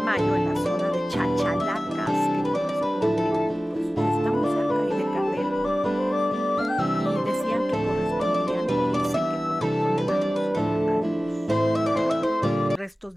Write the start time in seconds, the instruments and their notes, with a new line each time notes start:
Already playing: steel-string acoustic guitar D4, accordion C5, bouzouki C5, flute C6
0.00 steel-string acoustic guitar G3 C4
0.14 steel-string acoustic guitar D2 A2 F3 A3, accordion B4, flute A5
0.18 steel-string acoustic guitar C4 D4, bouzouki A4, accordion A4
0.55 bouzouki B4, accordion B4, flute B5
0.64 steel-string acoustic guitar F3 A3 C4 D4, bouzouki D5, accordion D5, flute D6
0.78 bouzouki D5, accordion D5, flute D6
0.92 bouzouki C5, accordion C5, flute C6
1.12 steel-string acoustic guitar E2 B2 E3 G3 B3 D4, bouzouki B4, accordion B4, flute B5
1.40 bouzouki D5, accordion D5, flute D6
1.59 steel-string acoustic guitar E3 G3 B3 D4, bouzouki E5, accordion E5, flute E6
1.74 bouzouki E5, accordion E5 F5, flute E6
1.86 steel-string acoustic guitar E3 G3 B3 D4
1.90 accordion D5 E5, bouzouki E5, flute E6
2.06 steel-string acoustic guitar C3 E3 G3 C4 D4, accordion A4, bouzouki A4, flute A5
2.44 accordion B4, bouzouki B4, flute B5
2.53 steel-string acoustic guitar E3 G3 C4 D4, bouzouki D5, accordion D5, flute D6
2.68 accordion D5, bouzouki D5
2.81 steel-string acoustic guitar G3 C4 D4, accordion B4, bouzouki B4, flute B5
3.01 steel-string acoustic guitar D2 A2 F3 A3 D4 E4, bouzouki A4, accordion A4, flute A5
3.16 bouzouki A4, accordion A4 B4, flute A5
3.32 accordion G4 A4, bouzouki A4, flute A5
3.49 steel-string acoustic guitar F3 A3 D4 E4
3.74 steel-string acoustic guitar F3 A3 D4 E4
3.96 steel-string acoustic guitar D2 A2 D3 A3 D4 F4, accordion A4, flute B5
4.00 flute A5
4.33 accordion B4, flute B5
4.43 steel-string acoustic guitar D3 A3 D4 F4, accordion D5, flute D6
4.56 accordion D5
4.69 steel-string acoustic guitar D3 A3 D4 F4, accordion B4, flute B5
4.89 steel-string acoustic guitar E3 G3 C4 D4, accordion A4, flute A5
5.07 flute B5
5.17 accordion G4
5.22 flute A5
5.27 accordion A4
5.36 steel-string acoustic guitar E3 G3 C4 D4, accordion B4, flute B5
5.43 accordion B4
5.50 accordion B4, flute B5
5.64 steel-string acoustic guitar G3 C4 D4, accordion D5, flute D6
5.84 steel-string acoustic guitar G3 A3 B3 D4, accordion B4, flute B5
5.98 accordion C5
6.11 accordion D5, flute D6
6.31 steel-string acoustic guitar G3 A3 B3 D4, accordion D5, flute D6
6.57 steel-string acoustic guitar A3 B3 D4, accordion F5, flute F6
6.68 accordion G5, flute G6
6.78 steel-string acoustic guitar C3 E3 G3 C4 D4, accordion E5, flute E6
7.06 accordion D5, flute D6
7.16 accordion C5, flute C6
7.24 steel-string acoustic guitar E3 G3 C4 D4, accordion C5, flute C6
7.40 accordion C5 D5, flute C6
7.52 steel-string acoustic guitar G3 C4 D4
7.56 accordion B4 C5, flute C6
7.72 steel-string acoustic guitar D2 A2 F3 A3 C4 D4, accordion A4, bouzouki A4, flute A5
8.11 accordion B4
8.20 steel-string acoustic guitar F3 A3 C4 D4, bouzouki D5, accordion D5, flute D6
8.34 bouzouki D5, accordion D5
8.47 steel-string acoustic guitar F3 A3 C4 D4, accordion C5, bouzouki C5, flute C6
8.52 flute C6
8.57 flute C6
8.67 steel-string acoustic guitar E2 B2 E3 G3 B3 D4, accordion B4, bouzouki B4, flute B5
8.94 bouzouki D5, accordion D5, flute D6
9.00 bouzouki D5
9.04 bouzouki D5
9.14 steel-string acoustic guitar E3 G3 B3 D4, bouzouki E5, accordion E5, flute E6
9.61 steel-string acoustic guitar C3 E3 G3 C4 D4, bouzouki A4, accordion A4, flute B5
9.65 flute A5
9.98 bouzouki B4, accordion B4, flute B5
10.08 steel-string acoustic guitar E3 G3 C4 D4, bouzouki D5, accordion D5, flute D6
10.21 bouzouki D5, accordion D5
10.35 accordion B4, bouzouki B4, flute B5
10.55 steel-string acoustic guitar D2 A2 F3 A3 D4 E4, bouzouki A4, accordion A4, flute A5
11.02 steel-string acoustic guitar F3 A3 D4 E4
11.48 steel-string acoustic guitar A2 E3 A3 C4 E4, accordion C5, bouzouki C5, flute C6
11.75 bouzouki E5, accordion E5, flute E6
11.86 bouzouki D5, accordion D5, flute D6
11.95 steel-string acoustic guitar E3 A3 C4 E4, accordion C5, bouzouki C5, flute C6
12.08 accordion E5, bouzouki E5, flute E6
12.22 steel-string acoustic guitar A3 C4 E4, accordion C5, bouzouki C5, flute C6
12.42 steel-string acoustic guitar A#2 D3 G3 A#3 F4, accordion D5, bouzouki D5, flute D6
12.69 accordion D5, bouzouki D5, flute D6